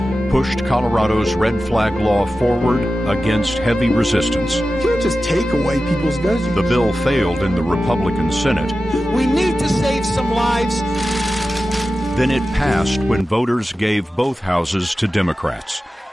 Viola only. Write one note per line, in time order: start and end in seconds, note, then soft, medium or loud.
0.07 0.30 F4 soft
0.29 0.55 C4 soft
0.53 0.76 F4 soft
0.77 1.01 C4 soft
1.00 1.24 F4 soft
1.22 1.48 C4 soft
1.46 1.69 F4 soft
1.69 1.94 C4 soft
1.93 2.18 F4 soft
2.16 2.40 C4 soft
2.38 2.60 F4 soft
2.61 2.84 F3 medium
2.83 3.05 A#3 medium
3.03 3.26 C4 medium
3.24 3.46 D4 medium
3.45 3.69 C4 medium
3.67 3.90 A#3 medium
3.88 4.12 F3 medium
4.11 4.34 A#3 medium
4.32 4.56 C4 medium
4.54 4.77 D4 medium
4.76 4.98 C4 medium
4.96 5.16 A#3 medium
5.17 5.41 F3 medium
5.40 5.62 A#3 medium
5.60 5.83 C4 medium
5.81 6.04 D4 medium
6.03 6.25 C4 medium
6.23 6.45 A#3 medium
6.43 6.67 F3 medium
6.65 6.87 A#3 medium
6.85 7.09 C4 medium
7.07 7.30 D4 medium
7.28 7.50 C4 medium
7.48 7.68 A#3 medium
7.69 7.91 G3 medium
7.90 8.12 A3 medium
8.11 8.32 A#3 medium
8.30 8.54 D4 medium
8.52 8.74 A#3 medium
8.73 8.95 A3 medium
8.93 9.13 G3 medium
9.12 9.34 A3 medium
9.32 9.54 A#3 medium
9.53 9.74 D4 medium
9.72 9.95 A#3 medium
9.94 10.15 A3 medium
10.15 10.38 G3 medium
10.36 10.59 A3 medium
10.58 10.81 A#3 medium
10.79 11.01 D4 medium
11.00 11.21 A#3 medium
11.19 11.42 A3 soft
11.41 11.61 G3 medium
11.60 11.83 A3 medium
11.82 12.04 A#3 medium
12.03 12.24 D4 medium
12.22 12.45 A#3 medium
12.43 12.64 A3 medium
12.65 13.21 D#4 medium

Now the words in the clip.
pushed Colorado's red flag law forward against heavy resistance. You don't just take away people's guns. You the bill failed in the Republican Senate. We need to save some lives. Then it passed when voters gave both houses to Democrats.